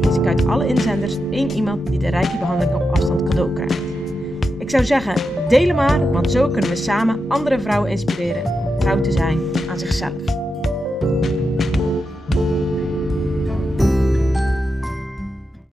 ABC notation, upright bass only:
X:1
M:4/4
L:1/16
Q:"Swing 16ths" 1/4=82
K:Dm
V:1 name="Upright bass" clef=bass
B,,,3 z6 z C,,2 z2 C,,2 | D,,3 z8 z3 F,,,2 | G,,,3 z6 z A,,,2 z2 B,,,2 | C,,3 z8 z =B,,,2 B,,,2 |
D,, z2 D,,12- D,, |]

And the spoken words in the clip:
kies ik uit alle inzenders één iemand die de reiki-behandeling op afstand cadeau krijgt. Ik zou zeggen, deel maar, want zo kunnen we samen andere vrouwen inspireren om trouw te zijn aan zichzelf.